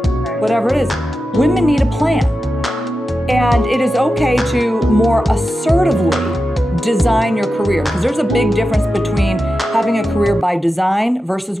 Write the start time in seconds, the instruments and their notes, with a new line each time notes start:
Already playing: soft synth lead C#5
0.03 fingered electric bass B1, fm electric piano A#2 C#4 D#4 F#4, analog synth pad A#2 C#3 D#4, kick, closed hi-hat
0.26 closed hi-hat
0.47 closed hi-hat
0.69 fingered electric bass F#1, closed hi-hat
0.91 fingered electric bass D#2, soft synth lead B4, clap, closed hi-hat
1.13 closed hi-hat
1.33 fingered electric bass A1, analog synth pad B2 A3 C#4, fm electric piano B3 C#4 E4 A4, closed hi-hat
1.56 closed hi-hat
1.78 fingered electric bass A2, soft synth lead A4, kick, closed hi-hat
2.00 fingered electric bass A1, closed hi-hat
2.21 soft synth lead C#5, kick, closed hi-hat
2.43 fingered electric bass C#2, closed hi-hat
2.65 clap, closed hi-hat
2.87 closed hi-hat
3.08 fingered electric bass E1, soft synth lead C#5, closed hi-hat
3.30 fingered electric bass A1, closed hi-hat
3.51 fm electric piano A#2 C#4 F4 G#4, analog synth pad A#2 G#3, kick, closed hi-hat
3.74 closed hi-hat
3.95 closed hi-hat
4.17 fingered electric bass A#1, closed hi-hat
4.39 fingered electric bass C#2, soft synth lead B4, clap, closed hi-hat
4.61 closed hi-hat
4.81 fingered electric bass C#2, analog synth pad D#3 B3 F4, fm electric piano B3 D#4 F4 G#4, kick, closed hi-hat
5.04 closed hi-hat
5.26 fingered electric bass G#2, soft synth lead A#4, kick, closed hi-hat
5.48 closed hi-hat
5.69 fingered electric bass C#3, soft synth lead C#5, kick, closed hi-hat
5.91 fingered electric bass F2, closed hi-hat
6.13 clap, closed hi-hat
6.35 fingered electric bass C#2, closed hi-hat
6.56 fingered electric bass C#2, soft synth lead B4, kick, closed hi-hat
6.78 closed hi-hat
6.98 fingered electric bass B1, fm electric piano A#2 C#4 D#4 F#4, analog synth pad A#2 C#3 D#4, kick, closed hi-hat
7.22 closed hi-hat
7.43 closed hi-hat
7.65 fingered electric bass F#1, closed hi-hat
7.87 fingered electric bass D#2, soft synth lead B4, clap, closed hi-hat
8.08 closed hi-hat
8.29 fingered electric bass A1, analog synth pad B2 G#3 C#4, fm electric piano B3 C#4 E4 G#4, closed hi-hat
8.52 closed hi-hat
8.74 fingered electric bass A2, soft synth lead D#5, kick, closed hi-hat
8.95 fingered electric bass A1, closed hi-hat
9.17 soft synth lead E5, kick, closed hi-hat
9.39 fingered electric bass C#2, closed hi-hat
9.61 clap, closed hi-hat
9.83 closed hi-hat
10.04 fingered electric bass E1, soft synth lead C#5, closed hi-hat
10.26 fingered electric bass A1, closed hi-hat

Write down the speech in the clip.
right. whatever it is. Women need a plan. And it is okay to more assertively design your career because there's a big difference between having a career by design versus